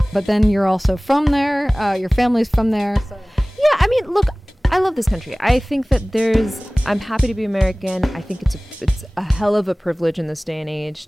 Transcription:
0.00 kick, open hi-hat
0.25 closed hi-hat
0.43 kick, closed hi-hat
0.84 kick, closed hi-hat
1.10 closed hi-hat
1.27 kick, cross-stick, closed hi-hat
1.69 kick, open hi-hat
1.95 closed hi-hat
2.11 kick, closed hi-hat
2.54 kick, closed hi-hat
2.80 closed hi-hat
2.96 kick, cross-stick, closed hi-hat
3.38 kick, cross-stick, open hi-hat
3.63 closed hi-hat
3.80 kick, closed hi-hat
4.22 kick, closed hi-hat
4.48 closed hi-hat
4.65 kick, cross-stick, closed hi-hat
5.07 kick, open hi-hat
5.33 closed hi-hat
5.49 kick, closed hi-hat, cabasa
5.92 kick, closed hi-hat, cabasa
6.17 closed hi-hat, cabasa
6.34 kick, snare, closed hi-hat
6.60 cabasa
6.77 kick, open hi-hat, cabasa
7.02 closed hi-hat
7.19 kick, closed hi-hat, cabasa
7.61 kick, closed hi-hat, cabasa
7.87 closed hi-hat, cabasa
8.03 kick, snare, closed hi-hat
8.30 cabasa
8.46 kick, open hi-hat
8.71 closed hi-hat, cabasa
8.88 kick, closed hi-hat, cabasa
9.30 kick, closed hi-hat, cabasa

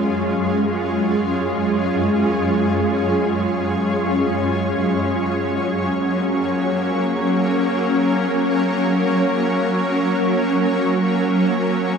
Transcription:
Already playing: F#2 F#3 G#3 C#4 F4 G#4 C#5 C#6
4.60 F#3
5.07 A#3
6.29 A#4

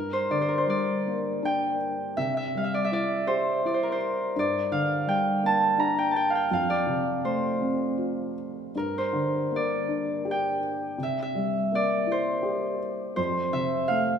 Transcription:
Already playing: G2 A#4
0.13 C5
0.31 D3 D5
0.41 C5
0.48 A#4
0.58 C5
0.67 G3 D5
1.06 A#3
1.42 D4 G5
2.17 C3 E5
2.37 E5
2.55 G3 F5
2.64 E5
2.74 D5
2.85 E5
2.92 E4 D5
3.27 G4 C5
3.65 E4 D5
3.74 C5
3.83 A#4
3.92 C5
4.36 G2 D5
4.72 D3 F5
5.07 G3 G5
5.43 A#3 A5
5.78 D4 A#5
5.99 G5
6.11 A5
6.16 G5
6.30 F5
6.35 G5
6.51 F2 F5
6.70 D5
6.87 C3
7.25 A3 C5
7.61 C4
7.97 F4
8.75 G2 A#4
8.98 C5
9.13 D3
9.51 A#3
9.56 D5
9.88 D4
10.25 G4
10.31 G5
10.98 C3
11.03 E5
11.22 E5
11.35 G3
11.72 A#3 D5
12.07 E4
12.12 C5
12.43 G4
13.16 F2 C5
13.53 C3 E5
13.88 A3 F5

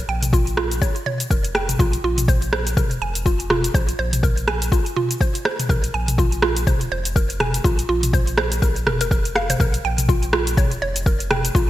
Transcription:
0.08 A#1 G5
0.23 closed hi-hat, mid tom, cabasa
0.33 F4, kick, cabasa
0.47 closed hi-hat, cabasa
0.57 F4, cross-stick
0.71 closed hi-hat, cabasa
0.82 C#5, kick, cabasa
0.96 closed hi-hat, cabasa
1.06 C#5, mid tom
1.20 closed hi-hat, cabasa
1.30 F1 A#4, kick, cabasa
1.44 closed hi-hat, cabasa
1.55 G5, cross-stick
1.69 G1, closed hi-hat, mid tom, cabasa
1.79 A#1 F4, kick, cabasa
1.93 closed hi-hat, cabasa
2.03 A#1 F4
2.18 closed hi-hat, mid tom, cabasa
2.28 C5, kick, cabasa
2.42 closed hi-hat, cabasa
2.53 C5, cross-stick
2.67 closed hi-hat, cabasa
2.77 A#4, kick, mid tom, cabasa
2.91 F1, closed hi-hat, cabasa
3.01 F1 G#5
3.15 closed hi-hat, cabasa
3.26 F4, kick, cabasa
3.40 closed hi-hat, cabasa
3.50 F4, cross-stick, mid tom
3.64 closed hi-hat, cabasa
3.74 A#1 C5, kick, cabasa
3.89 closed hi-hat, cabasa
3.99 A#1 C5
4.13 closed hi-hat, mid tom, cabasa
4.23 A#4, kick, cabasa
4.37 closed hi-hat, cabasa
4.48 G#5, cross-stick
4.62 closed hi-hat, cabasa
4.72 F4, kick, cabasa
4.86 closed hi-hat, cabasa
4.96 F4, mid tom
5.11 closed hi-hat, cabasa
5.21 C5, kick, cabasa
5.35 closed hi-hat, cabasa
5.45 C5, cross-stick
5.59 closed hi-hat, mid tom, cabasa
5.69 A#1 A#4, kick, cabasa
5.84 closed hi-hat, cabasa
5.94 A#1 G#5
6.08 closed hi-hat, mid tom, cabasa
6.18 F4, kick, cabasa
6.32 closed hi-hat, cabasa
6.42 F4, cross-stick
6.57 closed hi-hat, cabasa
6.67 C5, kick, mid tom, cabasa
6.81 F1, closed hi-hat, cabasa
6.91 F1 C5
7.05 closed hi-hat, cabasa
7.16 A#4, kick, cabasa
7.30 closed hi-hat, cabasa
7.40 G#5, cross-stick, mid tom
7.54 closed hi-hat, cabasa
7.64 A#1 F4, kick, cabasa
7.79 closed hi-hat, cabasa
7.89 A#1 F4
8.03 closed hi-hat, mid tom, cabasa
8.13 C5, kick, cabasa
8.27 closed hi-hat, cabasa
8.38 C5, cross-stick
8.52 closed hi-hat, cabasa
8.62 A#4, kick, cabasa
8.76 closed hi-hat, cabasa
8.86 F1 A#4, cross-stick, mid tom
9.01 A#4, closed hi-hat, cabasa
9.11 A#4, kick, cabasa
9.25 closed hi-hat, cabasa
9.36 F5, cross-stick
9.50 C5, closed hi-hat, mid tom, cabasa
9.60 A#1 A#4, kick, cabasa
9.74 closed hi-hat, cabasa
9.84 A#1 G5
9.98 closed hi-hat, mid tom, cabasa
10.09 F4, kick, cabasa
10.23 closed hi-hat, cabasa
10.33 F4, cross-stick
10.47 closed hi-hat, cabasa
10.57 C#5, kick, mid tom, cabasa
10.71 F1, closed hi-hat, cabasa
10.82 F1 C#5
10.96 closed hi-hat, cabasa
11.06 A#4, kick, cabasa
11.20 closed hi-hat, cabasa
11.31 G5, cross-stick, mid tom
11.45 closed hi-hat, cabasa
11.55 A#1 F4, kick, cabasa

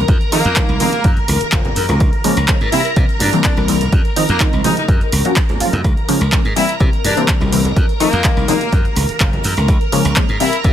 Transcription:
Already playing: A#4 A#5
0.08 F2, kick, closed hi-hat, maracas
0.21 closed hi-hat, maracas
0.32 D#3 F3 G#3 A#3 C4 D#4, open hi-hat, maracas
0.45 F2, closed hi-hat, maracas
0.56 D#3 F3 G#3 C4 D#4, kick, clap, closed hi-hat, maracas
0.69 C2, closed hi-hat, maracas
0.80 D#3 F3 G#3 A#3 C4 D#4, open hi-hat, high conga, maracas
0.93 closed hi-hat, maracas
1.04 F#2, kick, closed hi-hat, high conga, maracas
1.17 muted slap bass stroke, closed hi-hat, maracas
1.28 C#2, open hi-hat, low conga, maracas
1.41 muted slap bass stroke, closed hi-hat, maracas
1.52 F#1 F3 F#3 A#3 C#4 F4, kick, clap, closed hi-hat
1.65 closed hi-hat, low conga, maracas
1.76 F#2, open hi-hat, maracas
1.89 C#2, closed hi-hat, high conga, low conga, maracas
2.00 kick, closed hi-hat, maracas
2.13 closed hi-hat, maracas
2.24 C#3 F3 G#3 A#3 C#4, open hi-hat, maracas
2.37 C#2, closed hi-hat, maracas
2.48 C#3 F3 G#3 A#3 C#4, kick, clap, closed hi-hat
2.61 G#2, closed hi-hat, maracas
2.72 C3 E3 G3 A#3 C4 E4, open hi-hat, maracas
2.85 closed hi-hat, maracas
2.96 C3 E3 G3 A#3 C4, kick, closed hi-hat, maracas
3.09 closed hi-hat, maracas
3.20 G2 D4, open hi-hat, high conga, low conga, maracas
3.33 C3 E3 G3 A#3 C4, closed hi-hat, maracas
3.44 D4, kick, clap, closed hi-hat, maracas
3.57 C2, closed hi-hat, low conga, maracas
3.68 C3 E3 G3 A#3 C4, open hi-hat, maracas
3.81 closed hi-hat, low conga, maracas
3.92 F2, kick, closed hi-hat, maracas
4.05 closed hi-hat, maracas
4.16 D#3 F3 G#3 C4 D#4, open hi-hat, maracas
4.29 F2 A#3, closed hi-hat, maracas
4.40 D#3 F3 G#3 C4 D#4, kick, clap, closed hi-hat, maracas
4.53 C2, closed hi-hat, maracas
4.64 D#3 F3 G#3 C4 D#4, open hi-hat, high conga, maracas
4.77 D#4, closed hi-hat, maracas
4.88 F#2, kick, closed hi-hat, high conga, maracas
5.01 muted slap bass stroke, closed hi-hat, maracas
5.12 C#2, open hi-hat, low conga, maracas
5.25 F3 F#3 A#3 C#4 F#4, closed hi-hat, maracas
5.36 kick, clap, closed hi-hat
5.49 closed hi-hat, low conga, maracas
5.60 F3 F#3 A#3 C#4 F4, muted slap bass stroke, open hi-hat, maracas
5.73 F#2, closed hi-hat, high conga, low conga, maracas
5.84 C#2 A#4 A#5, kick, closed hi-hat, maracas
5.97 closed hi-hat, maracas
6.08 C#3 F3 G#3 A#3 C#4, open hi-hat, maracas
6.21 C#2, closed hi-hat, maracas
6.32 C#3 F3 G#3 A#3 C#4, kick, clap, closed hi-hat, maracas
6.45 G#2, closed hi-hat, maracas
6.56 C3 E3 G3 A#3 C4 E4, open hi-hat, maracas
6.69 closed hi-hat, maracas
6.79 C3 E3 G3 A#3 C4, kick, closed hi-hat, maracas
6.93 closed hi-hat, maracas
7.04 G2 D4, open hi-hat, high conga, low conga, maracas
7.17 C3 E3 G3 A#3 C4, closed hi-hat, maracas
7.28 kick, clap, closed hi-hat, maracas
7.41 C2, closed hi-hat, low conga, maracas
7.52 C3 E3 G3 A#3 C4, open hi-hat, maracas
7.65 closed hi-hat, low conga, maracas
7.76 F2, kick, closed hi-hat, maracas
7.89 closed hi-hat, maracas
8.00 D#3 F3 G#3 A#3 C4 D#4, open hi-hat, maracas
8.13 F2, closed hi-hat, maracas
8.24 D#3 F3 G#3 C4 D#4, kick, clap, closed hi-hat
8.37 C2, closed hi-hat, maracas
8.48 D#3 F3 G#3 A#3 C4 D#4, open hi-hat, high conga, maracas
8.61 closed hi-hat, maracas
8.72 F#2, kick, closed hi-hat, high conga, maracas
8.85 muted slap bass stroke, closed hi-hat, maracas
8.96 C#2, open hi-hat, low conga, maracas
9.09 muted slap bass stroke, closed hi-hat, maracas
9.20 F#1 F3 F#3 A#3 C#4 F4, kick, clap, closed hi-hat
9.33 closed hi-hat, low conga, maracas
9.44 F#2, open hi-hat, maracas
9.57 C#2, closed hi-hat, high conga, low conga, maracas
9.68 C#2, kick, closed hi-hat, maracas
9.81 closed hi-hat, maracas
9.92 C#3 F3 G#3 A#3 C#4, open hi-hat, maracas
10.05 C#2, closed hi-hat, maracas
10.16 C#3 F3 G#3 A#3 C#4, kick, clap, closed hi-hat
10.29 G#2, closed hi-hat, maracas
10.40 C3 E3 G3 A#3 C4 E4, open hi-hat, maracas
10.53 closed hi-hat, maracas
10.64 C3 E3 G3 A#3 C4, kick, closed hi-hat, maracas

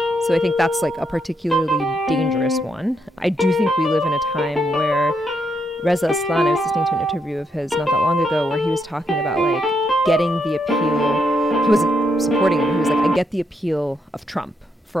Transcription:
Already playing: A#4
1.51 C5
1.68 C5
1.80 G4
2.08 C4
3.39 A#4
3.66 C5
3.85 D5
4.02 C5
4.38 A#4
4.56 A4
4.74 D5
4.92 C5
5.09 A4
5.27 A#4
6.09 G4
6.36 F4
6.55 G4
7.72 A#4
7.87 C5
8.25 A#4
8.51 A4
9.09 G4
9.37 F4
9.53 G4
9.63 A4
9.89 C5
10.06 D#5
10.16 D5
10.68 A#3 D4 A4 C5
10.96 A#3 D4 A4
11.00 C5
11.12 A4 C5
11.16 D4
11.51 A#3 D4 A4 C5
12.31 A#3 D4 A4 C5
12.58 A#3 D4 A4 C5
12.84 A#3 D4 A4 C5
13.10 A#3 D4 A4

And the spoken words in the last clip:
So I think that's like a particularly dangerous one. I do think we live in a time where Reza Aslan, I was listening to an interview of his not that long ago where he was talking about like getting the appeal. He wasn't supporting it, but he was like, I get the appeal of Trump for